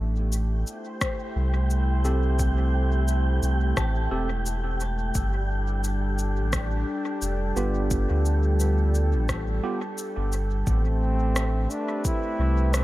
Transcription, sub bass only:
0.00 0.64 A1 medium
1.36 3.40 C2 loud
3.43 3.74 C2 medium
3.77 4.08 A1 loud
4.12 5.12 E1 medium
5.15 6.40 G1 medium
6.38 6.85 A1 medium
7.22 7.53 F1 loud
7.56 8.07 G1 medium
8.10 9.15 D2 medium
9.14 9.61 A1 medium
10.17 10.64 G1 medium
10.67 11.68 A1 loud
12.39 12.84 C2 loud

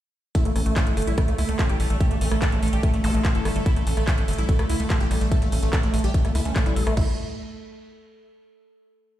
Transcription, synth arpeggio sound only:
0.35 0.37 A3 loud
0.45 0.49 A#3 medium
0.56 0.59 C#4 medium
0.66 0.68 A3 loud
0.76 0.82 C#4 medium
0.87 0.90 A3 medium
0.97 1.03 A3 loud
1.07 1.10 G3 medium
1.18 1.23 A3 loud
1.28 1.32 A#3 medium
1.38 1.41 A3 medium
1.49 1.51 A3 loud
1.59 1.65 C#4 medium
1.70 1.73 E4 medium
1.80 1.85 G3 medium
1.90 1.92 G3 medium
2.01 2.03 A3 loud
2.11 2.15 A#3 medium
2.21 2.25 C#4 medium
2.32 2.34 A3 loud
2.42 2.47 C#4 medium
2.52 2.56 A3 medium
2.63 2.68 A3 loud
2.73 2.75 G3 medium
2.83 2.89 A3 loud
2.94 2.97 A#3 medium
3.04 3.06 A3 medium
3.14 3.17 A3 loud
3.35 3.39 E4 medium
3.45 3.51 G3 medium
3.56 3.58 G3 medium
3.66 3.68 A3 loud
3.76 3.80 A#3 medium
3.87 3.90 C#4 medium
3.97 3.99 A3 loud
4.07 4.13 C#4 medium
4.18 4.21 A3 medium
4.28 4.34 A3 loud
4.38 4.41 G3 medium
4.49 4.54 A3 loud
4.59 4.63 A#3 medium
4.70 4.72 A3 medium
4.80 4.82 A3 loud
4.90 4.96 C#4 medium
5.01 5.04 E4 medium
5.11 5.16 G3 medium
5.21 5.23 G3 medium
5.32 5.34 A3 loud
5.42 5.46 A#3 medium
5.52 5.56 C#4 medium
5.63 5.65 A3 loud
5.73 5.79 C#4 medium
5.83 5.87 A3 medium
5.94 5.99 A3 loud
6.04 6.06 G3 medium
6.14 6.20 A3 loud
6.25 6.28 A#3 medium
6.35 6.39 A3 medium
6.45 6.49 C#4 loud
6.56 6.59 A4 medium
6.66 6.70 G3 loud
6.76 6.82 A4 loud
6.87 6.89 A3 loud
6.97 7.16 A3 loud

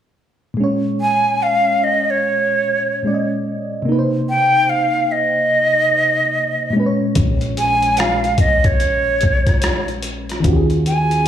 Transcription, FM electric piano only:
0.54 2.99 A#2 medium
0.54 3.00 G#3 medium
0.60 3.02 C#4 medium
0.60 3.03 C#5 medium
3.03 3.86 A#2 soft
3.03 3.87 G#3 soft
3.03 3.88 C#4 soft
3.07 3.14 D5 soft
3.14 3.92 D#5 soft
3.82 6.68 C3 medium
3.82 6.70 A#3 medium
3.89 6.72 D#4 medium
3.89 3.98 B4 medium
3.99 6.76 C5 medium
6.70 9.97 A#2 medium
6.70 9.99 G#3 medium
6.77 10.00 C#4 medium
6.77 6.85 B4 medium
6.86 10.05 C#5 medium
10.40 11.27 D#3 medium
10.40 11.27 C#4 medium
10.45 11.27 F4 medium
10.45 11.27 F#4 medium
10.50 10.56 G4 medium
10.57 11.27 G#4 medium

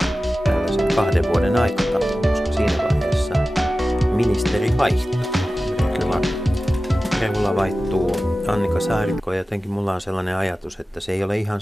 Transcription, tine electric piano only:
0.00 0.20 F#3 medium
0.00 0.20 B3 medium
0.00 0.19 D#4 medium
0.00 0.20 F#4 medium
0.46 2.20 G3 medium
0.46 2.20 D4 medium
0.46 2.20 E4 medium
2.23 3.76 A3 medium
2.23 3.76 D4 medium
2.23 3.76 F#4 medium
3.79 5.75 B3 medium
3.79 5.75 D#4 medium
3.79 5.75 F#4 medium
5.79 7.53 A3 medium
5.79 7.53 C4 medium
5.79 7.53 F#4 medium
6.90 7.11 E5 medium
7.12 7.54 F#5 medium
7.57 9.20 G3 medium
7.57 9.20 D4 medium
7.57 9.20 E4 medium

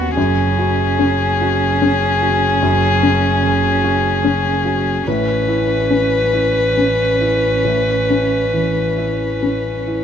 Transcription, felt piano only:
0.00 0.13 D#2 medium
0.00 0.19 D#3 soft
0.00 0.19 C#4 soft
0.00 0.19 F#4 soft
0.17 2.58 F#2 medium
0.59 1.24 F#4 soft
0.99 1.65 C#4 soft
1.41 2.06 F#4 soft
1.82 2.46 C#4 soft
2.22 2.86 F#4 soft
2.62 5.03 F#2 medium
3.03 3.67 C#4 soft
3.43 4.08 C#3 soft
3.84 4.49 F#4 soft
4.24 4.90 C#4 soft
4.65 5.06 F#4 soft
5.07 7.61 A2 soft
5.48 6.16 E4 soft
5.91 6.59 C#4 soft
6.33 7.03 E4 soft
6.77 7.47 C#4 soft
7.21 7.92 E4 soft
7.65 10.03 A2 soft
8.10 8.80 C#4 soft
8.53 9.24 E3 soft
8.98 9.69 E4 soft
9.43 10.03 C#4 soft
9.87 10.03 E4 soft

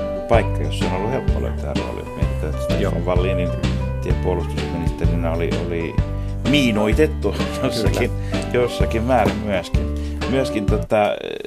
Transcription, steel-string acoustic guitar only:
0.00 0.14 D3 medium
0.00 0.15 G3 medium
0.00 0.15 B3 medium
0.00 0.15 G4 medium
0.16 0.34 B3 medium
0.16 0.33 G4 medium
0.34 1.25 G2 medium
0.80 1.26 D3 medium
0.80 1.26 G3 medium
0.80 1.27 B3 medium
0.80 1.27 G4 medium
1.29 1.73 A2 medium
1.75 2.20 B2 medium
2.22 3.13 C3 medium
2.68 2.97 E3 medium
2.68 2.97 G3 medium
2.68 2.98 C4 medium
2.68 2.97 E4 medium
2.99 3.17 C4 soft
2.99 3.15 E4 medium
3.16 3.61 B2 medium
3.63 4.08 C3 loud
4.10 4.55 D3 medium
4.57 4.85 D3 medium
4.57 4.85 A3 medium
4.57 4.86 D4 medium
4.57 4.85 F#4 medium
4.86 5.05 D4 soft
4.86 5.04 F#4 medium
5.04 5.50 B2 medium
5.51 5.96 A2 medium
5.98 6.89 G2 medium
6.45 6.73 D3 medium
6.45 6.74 G3 medium
6.45 6.74 B3 loud
6.45 6.73 G4 medium
6.74 6.92 B3 soft
6.74 6.91 G4 medium
6.92 7.38 D3 medium
7.39 7.67 D3 medium
7.39 7.68 G3 medium
7.39 7.68 B3 medium
7.39 7.67 G4 loud
7.68 7.87 B3 soft
7.68 7.85 G4 medium
7.86 8.77 G2 medium
8.33 8.62 D3 medium
8.33 8.62 G3 loud
8.33 8.62 B3 medium
8.33 8.61 G4 loud
8.62 8.81 B3 soft
8.62 8.80 G4 medium
8.80 9.26 B2 medium
9.28 9.73 C3 medium
9.75 10.20 D3 medium
10.21 10.50 D3 medium
10.21 10.50 A3 medium
10.21 10.50 D4 loud
10.21 10.49 F#4 medium
10.50 10.69 D4 soft
10.50 10.67 F#4 medium
10.68 10.88 B2 medium

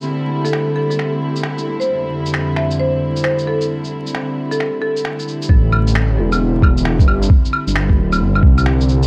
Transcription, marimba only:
0.45 0.68 A4 medium
0.76 0.85 A4 medium
0.90 0.96 A4 medium
1.80 1.94 C5 medium
2.57 2.77 E5 medium
2.79 3.03 C5 medium
3.24 3.45 C5 medium
3.47 3.71 A4 medium
4.51 4.75 A4 medium
4.82 5.46 A4 medium

